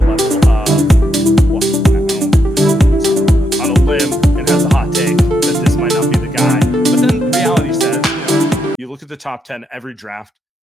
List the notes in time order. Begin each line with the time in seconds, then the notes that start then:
Already playing: E2 B2 G3 D4 E4
0.07 E4
0.19 G4, mid tom, open hi-hat, shaker
0.31 D4, shaker
0.42 E4, kick, shaker
0.66 D3 G3 E4 G4, mid tom, open hi-hat, shaker
0.78 D4, shaker
0.90 E4, kick, shaker
1.02 G4
1.14 D4, open hi-hat, shaker
1.26 E4, shaker
1.38 D4, kick, shaker
1.50 E4
1.61 G4, open hi-hat, shaker
1.73 D4, shaker
1.85 E4 G4, kick, shaker
2.09 G4, mid tom, open hi-hat, shaker
2.21 D4, shaker
2.33 E4, kick, shaker
2.45 G4
2.57 D3 G3 D4 E4 G4, mid tom, open hi-hat, shaker
2.69 E4, shaker
2.81 D4 G4, kick, shaker
2.92 E4
3.04 G4, mid tom, open hi-hat, shaker
3.16 D4, shaker
3.28 E4, kick, shaker
3.52 G4, open hi-hat, shaker
3.64 D4, shaker
3.76 D2 C3 D3 F3 F4, kick, shaker
3.88 A4
4.00 D4, mid tom, open hi-hat, shaker
4.12 F4, shaker
4.23 D4, kick, shaker
4.35 F4
4.47 C3 F3 D4 F4 A4, mid tom, open hi-hat, shaker
4.59 D4, shaker
4.71 F4, kick, shaker
4.95 A4, open hi-hat, shaker
5.07 D4, shaker
5.19 F4, kick, shaker
5.31 A4
5.42 D4, open hi-hat, shaker
5.55 F4, shaker
5.66 D4 F4, kick, shaker
5.78 F4
5.90 A4, mid tom, open hi-hat, shaker
6.02 D4, shaker
6.14 F4, kick, shaker
6.38 C3 F3 C4 D4 A4, mid tom, open hi-hat, shaker
6.50 D4, shaker
6.61 B3 F4, kick, shaker
6.74 A4
6.85 D4, mid tom, open hi-hat, shaker
6.97 D4, shaker
7.09 A4, kick, shaker
7.21 C5
7.33 F5, open hi-hat, shaker
7.45 A4, shaker
7.57 E2 E3 G3 D4 E4, kick, riser, shaker
7.69 E4
7.81 G4, mid tom, open hi-hat, shaker
7.93 D4, shaker
8.04 E4, kick, clap, shaker
8.28 D3 G3 E4 G4, mid tom, open hi-hat, shaker
8.40 D4, shaker
8.52 E4, kick, shaker
8.64 G4